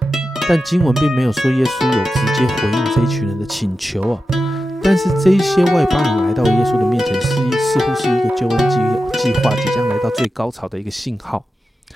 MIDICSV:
0, 0, Header, 1, 4, 480
1, 0, Start_track
1, 0, Tempo, 534759
1, 21, Time_signature, 4, 2, 24, 8
1, 9200, End_track
2, 0, Start_track
2, 0, Title_t, "Qanun"
2, 0, Program_c, 0, 107
2, 0, Note_on_c, 0, 64, 74
2, 122, Note_on_c, 0, 76, 90
2, 169, Note_off_c, 0, 64, 0
2, 320, Note_on_c, 0, 75, 72
2, 373, Note_off_c, 0, 76, 0
2, 373, Note_on_c, 0, 73, 96
2, 860, Note_off_c, 0, 75, 0
2, 863, Note_on_c, 0, 75, 96
2, 1226, Note_off_c, 0, 73, 0
2, 1230, Note_on_c, 0, 73, 89
2, 1484, Note_on_c, 0, 71, 87
2, 1622, Note_on_c, 0, 69, 82
2, 1717, Note_off_c, 0, 75, 0
2, 1723, Note_off_c, 0, 71, 0
2, 1726, Note_on_c, 0, 71, 87
2, 1839, Note_off_c, 0, 73, 0
2, 1843, Note_on_c, 0, 73, 80
2, 1934, Note_off_c, 0, 71, 0
2, 1938, Note_on_c, 0, 71, 80
2, 2034, Note_off_c, 0, 69, 0
2, 2037, Note_on_c, 0, 69, 81
2, 2127, Note_off_c, 0, 71, 0
2, 2131, Note_on_c, 0, 71, 82
2, 2230, Note_off_c, 0, 73, 0
2, 2234, Note_on_c, 0, 73, 86
2, 2307, Note_off_c, 0, 71, 0
2, 2311, Note_on_c, 0, 71, 85
2, 2450, Note_on_c, 0, 64, 70
2, 2484, Note_on_c, 0, 63, 58
2, 2538, Note_off_c, 0, 64, 0
2, 2565, Note_on_c, 0, 64, 69
2, 2619, Note_off_c, 0, 63, 0
2, 3088, Note_off_c, 0, 69, 0
2, 3149, Note_off_c, 0, 73, 0
2, 3292, Note_off_c, 0, 71, 0
2, 3815, Note_off_c, 0, 64, 0
2, 3881, Note_on_c, 0, 64, 68
2, 4348, Note_on_c, 0, 69, 76
2, 4840, Note_on_c, 0, 67, 73
2, 5083, Note_on_c, 0, 66, 80
2, 5131, Note_off_c, 0, 64, 0
2, 5137, Note_off_c, 0, 67, 0
2, 5300, Note_on_c, 0, 64, 73
2, 5375, Note_on_c, 0, 63, 65
2, 5400, Note_off_c, 0, 69, 0
2, 5422, Note_off_c, 0, 64, 0
2, 5425, Note_on_c, 0, 64, 73
2, 5479, Note_off_c, 0, 63, 0
2, 5789, Note_off_c, 0, 66, 0
2, 5792, Note_on_c, 0, 66, 82
2, 6277, Note_on_c, 0, 71, 82
2, 6336, Note_off_c, 0, 71, 0
2, 6340, Note_on_c, 0, 71, 60
2, 6406, Note_off_c, 0, 71, 0
2, 6409, Note_on_c, 0, 71, 66
2, 6470, Note_off_c, 0, 71, 0
2, 6474, Note_on_c, 0, 71, 61
2, 6554, Note_off_c, 0, 71, 0
2, 6558, Note_on_c, 0, 71, 69
2, 6609, Note_off_c, 0, 71, 0
2, 6613, Note_on_c, 0, 71, 62
2, 6676, Note_off_c, 0, 64, 0
2, 6751, Note_on_c, 0, 69, 80
2, 6959, Note_off_c, 0, 66, 0
2, 6997, Note_on_c, 0, 67, 84
2, 7171, Note_off_c, 0, 67, 0
2, 7175, Note_on_c, 0, 67, 61
2, 7216, Note_on_c, 0, 66, 88
2, 7270, Note_off_c, 0, 67, 0
2, 7594, Note_off_c, 0, 71, 0
2, 7632, Note_on_c, 0, 67, 64
2, 7686, Note_off_c, 0, 66, 0
2, 7710, Note_on_c, 0, 66, 85
2, 7764, Note_off_c, 0, 67, 0
2, 7802, Note_off_c, 0, 69, 0
2, 8202, Note_on_c, 0, 71, 89
2, 8242, Note_off_c, 0, 71, 0
2, 8246, Note_on_c, 0, 71, 64
2, 8302, Note_off_c, 0, 71, 0
2, 8306, Note_on_c, 0, 71, 71
2, 8384, Note_off_c, 0, 71, 0
2, 8388, Note_on_c, 0, 71, 66
2, 8465, Note_off_c, 0, 71, 0
2, 8468, Note_on_c, 0, 71, 80
2, 8531, Note_off_c, 0, 71, 0
2, 8534, Note_on_c, 0, 71, 69
2, 8594, Note_on_c, 0, 72, 69
2, 8648, Note_off_c, 0, 71, 0
2, 8676, Note_on_c, 0, 71, 89
2, 8730, Note_off_c, 0, 72, 0
2, 8877, Note_off_c, 0, 66, 0
2, 9138, Note_on_c, 0, 76, 97
2, 9200, Note_off_c, 0, 71, 0
2, 9200, Note_off_c, 0, 76, 0
2, 9200, End_track
3, 0, Start_track
3, 0, Title_t, "Ney"
3, 0, Program_c, 1, 77
3, 3849, Note_on_c, 1, 64, 68
3, 4325, Note_on_c, 1, 69, 68
3, 4339, Note_off_c, 1, 64, 0
3, 4553, Note_off_c, 1, 69, 0
3, 4559, Note_on_c, 1, 69, 70
3, 4797, Note_on_c, 1, 67, 72
3, 4810, Note_off_c, 1, 69, 0
3, 5286, Note_on_c, 1, 64, 68
3, 5299, Note_off_c, 1, 67, 0
3, 5418, Note_off_c, 1, 64, 0
3, 5427, Note_on_c, 1, 64, 63
3, 5644, Note_off_c, 1, 64, 0
3, 5769, Note_on_c, 1, 66, 70
3, 5830, Note_on_c, 1, 67, 59
3, 5843, Note_off_c, 1, 66, 0
3, 5901, Note_on_c, 1, 66, 75
3, 5915, Note_off_c, 1, 67, 0
3, 6249, Note_off_c, 1, 66, 0
3, 6254, Note_on_c, 1, 71, 81
3, 6480, Note_off_c, 1, 71, 0
3, 6505, Note_on_c, 1, 71, 76
3, 6730, Note_on_c, 1, 69, 80
3, 6744, Note_off_c, 1, 71, 0
3, 7225, Note_on_c, 1, 66, 80
3, 7238, Note_off_c, 1, 69, 0
3, 7582, Note_off_c, 1, 66, 0
3, 7696, Note_on_c, 1, 66, 83
3, 8176, Note_on_c, 1, 71, 83
3, 8190, Note_off_c, 1, 66, 0
3, 8418, Note_on_c, 1, 72, 82
3, 8431, Note_off_c, 1, 71, 0
3, 8589, Note_off_c, 1, 72, 0
3, 8589, Note_on_c, 1, 72, 60
3, 8664, Note_on_c, 1, 71, 86
3, 8678, Note_off_c, 1, 72, 0
3, 9131, Note_on_c, 1, 76, 90
3, 9144, Note_off_c, 1, 71, 0
3, 9200, Note_off_c, 1, 76, 0
3, 9200, End_track
4, 0, Start_track
4, 0, Title_t, "Darbuka"
4, 16, Note_on_c, 9, 64, 86
4, 106, Note_off_c, 9, 64, 0
4, 136, Note_on_c, 9, 62, 23
4, 226, Note_off_c, 9, 62, 0
4, 370, Note_on_c, 9, 62, 23
4, 460, Note_off_c, 9, 62, 0
4, 724, Note_on_c, 9, 64, 83
4, 813, Note_off_c, 9, 64, 0
4, 971, Note_on_c, 9, 62, 24
4, 1060, Note_off_c, 9, 62, 0
4, 1344, Note_on_c, 9, 62, 25
4, 1433, Note_off_c, 9, 62, 0
4, 1700, Note_on_c, 9, 63, 62
4, 1790, Note_off_c, 9, 63, 0
4, 1932, Note_on_c, 9, 64, 89
4, 2022, Note_off_c, 9, 64, 0
4, 2061, Note_on_c, 9, 62, 26
4, 2151, Note_off_c, 9, 62, 0
4, 2299, Note_on_c, 9, 62, 26
4, 2389, Note_off_c, 9, 62, 0
4, 2660, Note_on_c, 9, 64, 95
4, 2750, Note_off_c, 9, 64, 0
4, 2781, Note_on_c, 9, 62, 28
4, 2871, Note_off_c, 9, 62, 0
4, 2901, Note_on_c, 9, 62, 25
4, 2990, Note_off_c, 9, 62, 0
4, 3139, Note_on_c, 9, 63, 65
4, 3229, Note_off_c, 9, 63, 0
4, 3260, Note_on_c, 9, 62, 26
4, 3350, Note_off_c, 9, 62, 0
4, 3378, Note_on_c, 9, 62, 26
4, 3468, Note_off_c, 9, 62, 0
4, 3497, Note_on_c, 9, 62, 25
4, 3587, Note_off_c, 9, 62, 0
4, 3615, Note_on_c, 9, 63, 65
4, 3704, Note_off_c, 9, 63, 0
4, 3854, Note_on_c, 9, 64, 82
4, 3944, Note_off_c, 9, 64, 0
4, 3977, Note_on_c, 9, 62, 24
4, 4066, Note_off_c, 9, 62, 0
4, 4573, Note_on_c, 9, 64, 84
4, 4663, Note_off_c, 9, 64, 0
4, 4823, Note_on_c, 9, 62, 24
4, 4913, Note_off_c, 9, 62, 0
4, 5057, Note_on_c, 9, 63, 64
4, 5147, Note_off_c, 9, 63, 0
4, 5306, Note_on_c, 9, 62, 24
4, 5396, Note_off_c, 9, 62, 0
4, 5428, Note_on_c, 9, 62, 23
4, 5518, Note_off_c, 9, 62, 0
4, 5552, Note_on_c, 9, 63, 64
4, 5641, Note_off_c, 9, 63, 0
4, 5781, Note_on_c, 9, 64, 82
4, 5871, Note_off_c, 9, 64, 0
4, 5905, Note_on_c, 9, 62, 23
4, 5995, Note_off_c, 9, 62, 0
4, 6499, Note_on_c, 9, 64, 85
4, 6589, Note_off_c, 9, 64, 0
4, 6731, Note_on_c, 9, 62, 24
4, 6821, Note_off_c, 9, 62, 0
4, 6969, Note_on_c, 9, 63, 65
4, 7059, Note_off_c, 9, 63, 0
4, 7211, Note_on_c, 9, 62, 24
4, 7301, Note_off_c, 9, 62, 0
4, 7345, Note_on_c, 9, 62, 23
4, 7435, Note_off_c, 9, 62, 0
4, 7444, Note_on_c, 9, 63, 62
4, 7534, Note_off_c, 9, 63, 0
4, 7702, Note_on_c, 9, 64, 96
4, 7792, Note_off_c, 9, 64, 0
4, 8414, Note_on_c, 9, 64, 100
4, 8504, Note_off_c, 9, 64, 0
4, 8659, Note_on_c, 9, 62, 24
4, 8749, Note_off_c, 9, 62, 0
4, 8892, Note_on_c, 9, 63, 74
4, 8982, Note_off_c, 9, 63, 0
4, 9136, Note_on_c, 9, 62, 26
4, 9200, Note_off_c, 9, 62, 0
4, 9200, End_track
0, 0, End_of_file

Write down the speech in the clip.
但经文并没有说耶稣有直接回应这一群人的请求哦。但是这一些外邦人来到耶稣的面前，是一似乎是一个救恩计计划即将来到最高潮的一个信号。